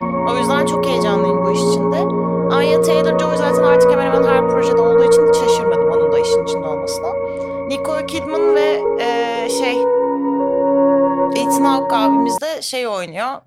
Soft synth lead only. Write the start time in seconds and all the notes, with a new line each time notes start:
0.03 G#4
2.08 A#4
3.09 B4
4.12 A#4
8.31 G#4
8.84 A#4
9.36 B4
10.39 C#5